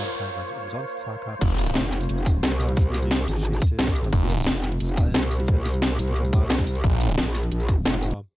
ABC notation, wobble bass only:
X:1
M:4/4
L:1/8
Q:1/4=177
K:Fm
V:1 name="Wobble bass" clef=bass
z8 | z2 F,,,2 F,,,2 C,,2- | C,,3 A,,,2 z C,,2 | z2 F,,,2 F,,,2 C,,2- |
C,,3 C,,4- C,, | z2 B,,,2 B,,,2 F,,,2 |]